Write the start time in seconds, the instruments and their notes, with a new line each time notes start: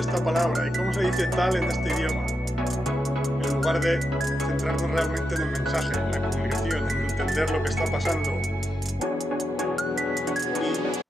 Already playing: analog synth bass B1, string section A3 B3 D4, tine electric piano A3 D4 E4 F#4 C#6
0.08 supersaw synth B3 F#4 C#5 D5 E5 A5
0.17 closed hi-hat
0.36 supersaw synth B3 F#4 C#5 D5 E5 A5, closed hi-hat
0.39 closed hi-hat
0.42 closed hi-hat
0.55 synth bell F#6, closed hi-hat
0.74 synth bell B6, closed hi-hat
0.94 closed hi-hat
1.04 supersaw synth B3 F#4 C#5 D5 E5 G#5
1.13 synth bell A6, closed hi-hat
1.16 closed hi-hat
1.19 synth bell A6, closed hi-hat
1.32 supersaw synth B3 F#4 C#5 D5 E5 A5, closed hi-hat
1.51 closed hi-hat
1.62 supersaw synth B3 F#4 C#5 D5 E5 A5, synth bell C#7
1.70 synth bell C#7, closed hi-hat
1.90 supersaw synth B3 F#4 C#5 D5 E5 A5, synth bell C#7, closed hi-hat
1.93 closed hi-hat
1.96 closed hi-hat
2.09 closed hi-hat
2.28 closed hi-hat
2.47 closed hi-hat
2.58 supersaw synth B3 F#4 C#5 D5 E5 G#5
2.67 closed hi-hat
2.70 closed hi-hat
2.73 closed hi-hat
2.84 analog synth bass C#2, string section C#3 G#3 E4, tine electric piano B3 C#4 E4 G#4, supersaw synth C#4 G#4 B4 E5 C#6, closed hi-hat
2.88 tine electric piano C#5
3.05 closed hi-hat
3.16 supersaw synth C#4 G#4 B4 E5 C#6
3.24 closed hi-hat
3.44 supersaw synth C#4 G#4 B4 E5 C#6, closed hi-hat
3.47 closed hi-hat
3.50 closed hi-hat
3.63 synth bell F#6, closed hi-hat
3.82 synth bell B6, closed hi-hat
4.01 closed hi-hat
4.12 supersaw synth C#4 G#4 B4 E5 B5
4.20 synth bell G#6, closed hi-hat
4.24 closed hi-hat
4.27 closed hi-hat
4.31 synth bell G#6
4.40 supersaw synth C#4 G#4 B4 E5 C#6, closed hi-hat
4.59 closed hi-hat
4.70 supersaw synth C#4 G#4 B4 E5 C#6
4.78 closed hi-hat
4.97 supersaw synth C#4 G#4 B4 E5 C#6, synth bell F#6, closed hi-hat
5.01 closed hi-hat
5.04 closed hi-hat
5.17 closed hi-hat
5.36 synth bell G#6, closed hi-hat
5.55 closed hi-hat
5.66 supersaw synth C#4 G#4 B4 E5 B5, synth bell F#6
5.74 closed hi-hat
5.78 closed hi-hat
5.81 closed hi-hat
5.92 analog synth bass F#1, string section F#3 A3 G#5, supersaw synth F#3 F#4 A4 E5 G#5, tine electric piano A3 E4 F#4 G#5, closed hi-hat
5.96 tine electric piano C#5
6.13 closed hi-hat
6.23 supersaw synth F#3 F#4 A4 E5 G#5
6.32 closed hi-hat
6.51 supersaw synth F#3 F#4 A4 E5 G#5, closed hi-hat
6.55 closed hi-hat
6.58 closed hi-hat
6.71 synth bell F#6, closed hi-hat
6.90 synth bell B6, closed hi-hat
7.09 closed hi-hat
7.20 supersaw synth F#3 F#4 A4 E5 F#5
7.28 synth bell A6, closed hi-hat
7.32 closed hi-hat
7.35 synth bell A6, closed hi-hat
7.47 supersaw synth F#3 F#4 A4 E5 G#5, closed hi-hat
7.67 closed hi-hat
7.77 supersaw synth F#3 F#4 A4 E5 G#5, synth bell C#7
7.86 synth bell C#7, closed hi-hat
8.05 supersaw synth F#3 F#4 A4 E5 G#5, synth bell C#7, closed hi-hat
8.09 closed hi-hat
8.12 closed hi-hat
8.24 closed hi-hat
8.44 closed hi-hat
8.63 closed hi-hat
8.82 closed hi-hat
8.86 closed hi-hat
8.89 closed hi-hat
8.99 string section E2 B2 F#3 D4 G#4 B4, supersaw synth E3 D4 F#4 C#5 G#5, tine electric piano B3 D4 F#4 G#4 C#5, closed hi-hat, riser
9.21 closed hi-hat
9.31 supersaw synth E3 D4 F#4 C#5 G#5
9.40 closed hi-hat
9.58 supersaw synth E3 D4 F#4 C#5 G#5, tine electric piano B3 D4 F#4 G#4 C#5, closed hi-hat
9.78 synth bell F#6, closed hi-hat
9.96 tine electric piano B3 D4 F#4 G#4, synth bell B6, closed hi-hat
10.00 tine electric piano C#5
10.17 closed hi-hat
10.27 supersaw synth E3 D4 F#4 C#5 F#5, closed hi-hat
10.36 synth bell G#6, closed hi-hat
10.39 closed hi-hat
10.42 synth bell G#6, closed hi-hat
10.53 supersaw synth E3 D4 F#4 C#5 G#5, tine electric piano B3 D4 F#4 G#4, closed hi-hat
10.57 tine electric piano C#5
10.74 closed hi-hat
10.85 supersaw synth E3 D4 F#4 C#5 G#5
10.94 closed hi-hat